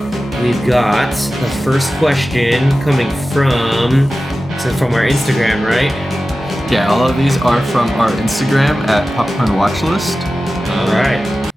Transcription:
Already playing: distorted electric guitar C#3 G#3
0.12 picked electric bass C#2, distorted electric guitar C#3 G#3, snare
0.32 picked electric bass C#2, distorted electric guitar C#3 G#3 C#4, kick, open hi-hat
0.52 picked electric bass C#2, distorted electric guitar C#3 G#3, snare
0.72 picked electric bass G#2, distorted electric guitar C#3 G#3, kick, open hi-hat
0.92 picked electric bass C#2, distorted electric guitar C#3 G#3 C#4, snare
1.11 picked electric bass C#2, distorted electric guitar C#3 G#3, kick, open hi-hat
1.32 picked electric bass C#2, distorted electric guitar C#3 G#3 C#4, snare
1.51 picked electric bass F2, distorted electric guitar C#3 G#3, kick, open hi-hat
1.71 picked electric bass F#1, distorted electric guitar F#2 C#3 F#3, snare
1.90 picked electric bass F#1, distorted electric guitar F#2 C#3 F#3, kick, open hi-hat
2.11 picked electric bass F#1, distorted electric guitar F#2 C#3, snare
2.31 picked electric bass F#1, distorted electric guitar F#2 C#3, kick, open hi-hat
2.51 picked electric bass F#1, distorted electric guitar F#2 C#3 F#3, snare
2.71 picked electric bass C#2, distorted electric guitar F#2 C#3, kick, open hi-hat
2.91 picked electric bass F#1, distorted electric guitar F#2 C#3 F#3, snare
3.10 picked electric bass F#1, distorted electric guitar F#2 C#3, kick, open hi-hat
3.30 picked electric bass F#1, distorted electric guitar F#2 C#3, snare
3.50 picked electric bass F#1, distorted electric guitar F#2 C#3 F#3, kick, open hi-hat
3.70 picked electric bass F#1, distorted electric guitar F#2 C#3, snare
3.90 picked electric bass C#2, distorted electric guitar F#2 C#3, kick, open hi-hat
4.10 picked electric bass F#1, distorted electric guitar F#2 C#3 F#3, snare
4.30 picked electric bass F#1, distorted electric guitar F#2 C#3, kick, snare
4.50 picked electric bass F#1, distorted electric guitar F#2 C#3 F#3
4.70 picked electric bass F#1, distorted electric guitar F#2 C#3, kick, snare
4.90 picked electric bass F#1, distorted electric guitar F#2 C#3, snare
5.10 picked electric bass G#1, distorted electric guitar G#2 D#3 G#3, kick, crash
5.30 picked electric bass G#1, snare
5.50 picked electric bass G#1, kick, ride
5.69 picked electric bass F#1, distorted electric guitar F#2 C#3 F#3, snare
5.80 kick
5.90 picked electric bass F#1, kick, ride
6.11 snare
6.29 picked electric bass F#1, kick, ride
6.50 picked electric bass F#1, snare
6.59 kick
6.68 picked electric bass F1, distorted electric guitar F2 C3 F3, kick, ride
6.89 picked electric bass F1, snare
7.08 picked electric bass F1, kick, ride
7.29 picked electric bass C2, snare
7.38 kick
7.48 picked electric bass C#2, distorted electric guitar C#3 G#3 C#4, kick, ride
7.68 picked electric bass A#1, snare
7.88 picked electric bass A#2, kick, ride
8.08 picked electric bass G1, snare
8.18 kick
8.27 picked electric bass G#1, distorted electric guitar G#2 D#3 G#3, kick, crash
8.48 picked electric bass G#1, snare
8.67 picked electric bass G#1, kick, ride
8.86 picked electric bass F#1, distorted electric guitar F#2 C#3 F#3, snare
8.97 kick
9.07 picked electric bass F#1, kick, ride
9.28 snare
9.47 picked electric bass F#1, kick, ride
9.67 picked electric bass F#1, snare
9.76 kick
9.85 picked electric bass F1, distorted electric guitar F2 C3 F3, kick, ride
10.06 picked electric bass F1, snare
10.26 picked electric bass F1, kick, ride
10.46 picked electric bass F1, snare
10.56 kick
10.64 picked electric bass C#2, distorted electric guitar C#3 G#3 C#4, kick, ride
10.85 picked electric bass A#1, snare
11.05 picked electric bass A#2, kick, ride
11.24 picked electric bass C#2, snare
11.34 kick
11.43 picked electric bass G#1, distorted electric guitar G#2 D#3 G#3, kick, crash

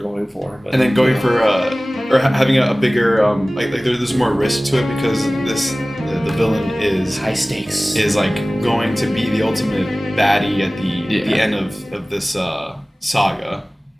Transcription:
0.41 steel-string acoustic guitar G#2
0.72 cello G#3, steel-string acoustic guitar D#4
1.03 cello C4, steel-string acoustic guitar G#4
1.33 steel-string acoustic guitar C4
1.63 steel-string acoustic guitar D#4
1.93 cello A#3, steel-string acoustic guitar C4
2.24 steel-string acoustic guitar C#3, cello G#3
2.55 steel-string acoustic guitar F4
2.86 steel-string acoustic guitar G#4
3.17 steel-string acoustic guitar C#4
3.48 steel-string acoustic guitar F4
3.79 steel-string acoustic guitar C#4
4.09 tuba C#2, steel-string acoustic guitar C#3
4.40 cello A#3, steel-string acoustic guitar F4
4.72 cello C#4, steel-string acoustic guitar A#4
5.02 tuba A#1, steel-string acoustic guitar C#4
5.34 steel-string acoustic guitar F4
5.65 tuba C#2, cello C4
5.97 tuba D#2, steel-string acoustic guitar D#3, cello A#3
6.30 steel-string acoustic guitar G4
6.62 steel-string acoustic guitar A#4
6.96 tuba C2, steel-string acoustic guitar D#4
7.30 steel-string acoustic guitar G4
7.65 tuba G1, steel-string acoustic guitar D#4
7.96 steel-string acoustic guitar G#2
8.01 tuba G#1, steel-string acoustic guitar D#3 G#3, cello C4
8.09 steel-string acoustic guitar C4 D#4
8.15 steel-string acoustic guitar G#4

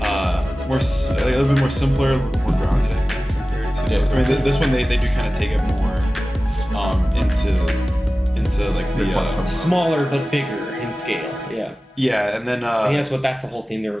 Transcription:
Already playing: sub bass C#2, analog synth pad C#3 G#3 B3 E4, harp C#4 G#4 E5, supersaw synth C#4 G#4 B4 D#5 E5, digital synth lead E5
0.05 harp E4, clap, closed hi-hat
0.15 harp G#4
0.24 harp C#4, kick, closed hi-hat
0.34 synth pluck E5, harp E5
0.43 supersaw synth C#4 G#4 B4 D#5 E5, harp G#4, digital synth lead E5, closed hi-hat
0.53 harp C#4
0.62 harp E4, closed hi-hat
0.72 harp G#4, synth pluck C#5
0.81 supersaw synth C#4 G#4 B4 D#5 E5, harp C#4, digital synth lead E5, kick, closed hi-hat
0.92 synth pluck C#5, harp E5
1.00 harp G#4, closed hi-hat
1.11 harp C#4, synth pluck E5, kick
1.19 harp E4, clap, closed hi-hat
1.30 harp G#4
1.38 harp C#4, closed hi-hat
1.42 closed hi-hat
1.45 closed hi-hat
1.49 synth pluck D#5, harp E5
1.58 harp G#4, clap, closed hi-hat
1.68 harp C#4
1.77 harp E4, synth pluck B4, kick, closed hi-hat
1.87 supersaw synth C#4 G#4 B4 D#5 E5, harp G#4, digital synth lead E5
1.96 harp C#4, kick, closed hi-hat
2.06 harp E5
2.15 sub bass F#1, analog synth pad F#3 C#4 A4, harp F#4, closed hi-hat
2.25 harp C#4
2.34 harp E4, supersaw synth F#4 C#5 E5 G#5 A5, synth pluck F#5, digital synth lead A5, kick, closed hi-hat
2.44 harp F#4
2.53 harp C#4, synth pluck E5, closed hi-hat
2.63 harp E5, kick
2.72 harp F#4, closed hi-hat
2.83 harp C#4
2.91 harp E4, kick, closed hi-hat
2.95 closed hi-hat
2.98 closed hi-hat
3.02 harp F#4
3.10 harp C#4, clap, closed hi-hat
3.21 harp E5
3.29 harp F#4, kick, closed hi-hat
3.40 harp C#4, synth pluck F#5
3.49 harp E4, supersaw synth F#4 C#5 E5 G#5 A5, digital synth lead A5, closed hi-hat
3.59 harp F#4
3.68 harp C#4, closed hi-hat
3.78 synth pluck D#5, harp E5
3.87 harp F#4, supersaw synth F#4 C#5 E5 G#5 A5, digital synth lead A5, kick, closed hi-hat
3.97 harp C#4, synth pluck D#5
4.06 harp E4, closed hi-hat
4.16 harp F#4, synth pluck F#5, kick
4.25 harp C#4, clap, closed hi-hat
4.35 harp E5
4.44 harp F#4, closed hi-hat
4.48 closed hi-hat
4.51 harp C#4, synth pluck E5, closed hi-hat
4.63 harp E4, clap, closed hi-hat
4.74 harp F#4
4.82 harp C#4, synth pluck D#5, kick, closed hi-hat
4.93 supersaw synth F#4 C#5 E5 G#5 A5, harp E5, digital synth lead A5
5.01 harp F#4, kick, closed hi-hat
5.12 harp C#4
5.20 harp E4, closed hi-hat
5.31 harp F#4
5.40 sub bass A1, analog synth pad A3 C#4, supersaw synth A3 A4 B4 C#5 G#5, harp C#4, synth pluck G#5, digital synth lead G#5, kick, closed hi-hat
5.50 harp C#5
5.59 harp G#4, synth pluck F#5, closed hi-hat
5.69 harp C#4, kick
5.78 harp E4, closed hi-hat
5.88 harp G#4
5.97 harp C#4, kick, closed hi-hat
6.01 closed hi-hat
6.03 harp C#5, closed hi-hat
6.16 harp G#4, clap, closed hi-hat
6.26 harp C#4
6.35 harp E4, kick, closed hi-hat
6.46 harp G#4, synth pluck G#5
6.54 supersaw synth A3 A4 B4 C#5 G#5, harp C#4, digital synth lead G#5, closed hi-hat
6.65 harp C#5
6.73 harp G#4, closed hi-hat
6.84 harp C#4, synth pluck E5
6.92 sub bass B1, analog synth pad B3 D#4, supersaw synth B3 B4 C#5 D#5 B5, harp F#4, digital synth lead B5, kick, closed hi-hat
7.03 harp A4, synth pluck E5
7.12 harp D#4, closed hi-hat
7.22 synth pluck D#5, harp F#5, kick
7.31 harp A4, clap, closed hi-hat
7.41 harp D#4
7.50 harp F#4, kick, closed hi-hat
7.53 closed hi-hat
7.56 closed hi-hat
7.60 harp A4, synth pluck C#5
7.69 harp D#4, clap, closed hi-hat
7.79 harp F#5
7.88 harp D#4, synth pluck C#5, kick, closed hi-hat
7.98 harp B4
8.07 harp D#5, kick, closed hi-hat
8.18 harp F#4
8.26 harp F#5, closed hi-hat
8.37 harp F#4
8.45 sub bass E1, analog synth pad E3 B3 G#4 D#5, harp D#4, supersaw synth E4 B4 D#5 F#5 G#5, synth pluck B4, digital synth lead G#5, kick, crash

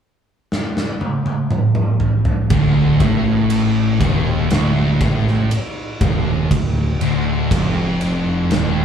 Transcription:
0.52 snare
0.77 snare
1.01 high tom
1.26 high tom
1.50 mid tom
1.75 mid tom
2.00 floor tom
2.25 floor tom
2.50 picked electric bass D1, distorted electric guitar D2, kick, ride
3.00 picked electric bass A1, distorted electric guitar A2, kick, ride
3.50 ride
4.01 picked electric bass D#1, distorted electric guitar D#2, kick, ride
4.50 picked electric bass D1, distorted electric guitar D2, snare, ride
5.01 picked electric bass A1, distorted electric guitar A2, kick, ride
5.28 snare
5.51 ride
6.01 picked electric bass D#1, distorted electric guitar D#2, kick, ride
6.51 picked electric bass D1, distorted electric guitar D2, kick, ride
7.01 picked electric bass D1, distorted electric guitar D2, ride
7.51 picked electric bass F1, distorted electric guitar F2, kick, ride
8.01 ride
8.51 picked electric bass D#1, distorted electric guitar D#2, snare, ride

